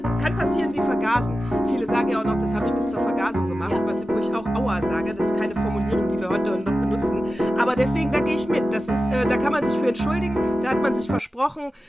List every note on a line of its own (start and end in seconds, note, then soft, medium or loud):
0.04 0.35 A#1 medium
0.41 0.65 F#3 medium
0.41 0.65 G#3 soft
0.41 0.65 C#4 soft
0.41 0.66 D#4 soft
0.41 0.66 F4 medium
0.77 1.02 F#3 medium
0.77 1.02 G#3 soft
0.77 1.02 C#4 soft
0.77 1.02 D#4 soft
0.77 1.02 F4 medium
1.15 1.46 A#1 medium
1.51 1.76 F#3 medium
1.51 1.76 G#3 soft
1.51 1.76 C#4 soft
1.51 1.76 D#4 medium
1.51 1.77 F4 medium
1.88 2.13 F#3 soft
1.88 2.13 G#3 soft
1.88 2.13 C#4 soft
1.88 2.13 D#4 soft
1.88 2.13 F4 medium
2.24 2.56 C#2 medium
2.24 2.56 F3 medium
2.60 2.86 A#3 soft
2.60 2.86 B3 soft
2.60 2.86 C#4 soft
2.60 2.86 D#4 soft
2.60 2.86 F4 medium
2.96 3.22 A#3 medium
2.96 3.22 B3 soft
2.96 3.22 C#4 soft
2.96 3.22 D#4 soft
2.96 3.23 F4 medium
3.34 3.66 F#2 medium
3.71 3.96 F#3 soft
3.71 3.96 G#3 soft
3.71 3.96 B3 soft
3.71 3.96 E4 medium
4.09 4.34 F#3 medium
4.09 4.33 G#3 soft
4.09 4.34 B3 medium
4.09 4.34 E4 medium
4.45 4.77 C#2 medium
4.82 5.07 F#3 medium
4.82 5.07 G#3 soft
4.82 5.07 B3 soft
4.82 5.07 E4 medium
5.19 5.44 F#3 medium
5.19 5.44 G#3 medium
5.19 5.44 B3 soft
5.19 5.45 E4 medium
5.56 5.88 C#2 medium
5.92 6.17 F#3 medium
5.92 6.18 G#3 soft
5.92 6.18 B3 medium
5.92 6.18 E4 medium
6.30 6.55 F#3 medium
6.30 6.55 G#3 soft
6.30 6.55 B3 soft
6.30 6.55 E4 medium
6.66 6.98 C#2 medium
6.66 6.98 C#3 medium
7.02 7.28 F#3 medium
7.02 7.28 G#3 soft
7.02 7.28 B3 soft
7.02 7.28 E4 medium
7.39 7.65 F#3 medium
7.39 7.65 G#3 medium
7.39 7.65 B3 soft
7.39 7.65 E4 medium
7.77 8.08 C#2 medium
7.77 8.09 C#3 medium
8.14 8.39 F#3 medium
8.14 8.39 G#3 soft
8.14 8.39 B3 medium
8.14 8.39 E4 medium
8.50 8.75 F#3 medium
8.50 8.75 G#3 soft
8.50 8.76 B3 medium
8.50 8.76 E4 medium
8.88 9.20 C#2 medium
9.24 9.49 F#3 medium
9.24 9.50 G#3 medium
9.24 9.50 B3 soft
9.24 9.50 E4 medium
9.62 9.87 F#3 medium
9.62 9.87 G#3 soft
9.62 9.87 B3 medium
9.62 9.87 E4 medium
9.99 10.31 C#2 medium
10.35 10.60 F#3 medium
10.35 10.61 G#3 medium
10.35 10.61 B3 soft
10.35 10.61 E4 medium
10.71 10.97 F#3 medium
10.71 10.97 G#3 medium
10.71 10.97 B3 soft
10.71 10.97 E4 medium
11.09 11.19 G2 medium